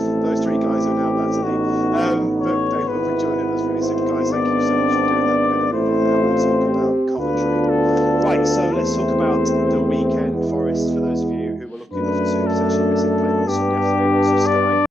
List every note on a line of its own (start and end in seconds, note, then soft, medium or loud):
0.00 2.85 A1 soft
0.00 1.40 A3 soft
0.00 1.44 C4 soft
0.00 1.40 E4 soft
0.00 0.42 A4 medium
0.46 1.45 G4 soft
1.43 4.15 B3 soft
1.43 5.57 B3 soft
1.43 2.71 D#4 soft
1.43 2.23 F#4 medium
2.40 2.90 C#5 medium
2.88 5.70 G#1 soft
2.88 4.29 E4 soft
2.88 3.82 B4 medium
3.82 4.33 C5 medium
4.31 4.81 B3 medium
4.31 5.73 D4 medium
4.31 5.73 D5 medium
4.79 5.26 C4 soft
5.27 5.75 B3 medium
5.73 6.89 A1 medium
5.73 6.91 A3 medium
5.73 7.16 C4 medium
5.73 6.20 E4 soft
5.73 6.89 C5 medium
6.22 6.70 F4 medium
6.70 7.18 G4 soft
7.18 8.74 D2 soft
7.18 8.69 B3 medium
7.18 8.70 D4 medium
7.18 8.72 F4 soft
7.18 7.70 B4 medium
7.69 8.75 A4 medium
8.71 11.59 E2 soft
8.71 10.30 A3 soft
8.71 10.29 C4 medium
8.71 10.15 E4 soft
8.71 10.33 C5 medium
10.32 11.57 G#3 soft
10.32 11.59 B3 medium
10.32 11.56 E4 soft
11.92 13.49 F#2 medium
11.92 13.49 A3 medium
11.92 13.42 D4 medium
11.92 13.43 D4 medium
11.92 12.48 B4 medium
12.47 13.49 A4 medium
13.46 14.86 G2 medium
13.46 14.86 B3 medium
13.46 14.86 D4 medium
13.46 14.48 G4 medium
14.47 14.86 D5 medium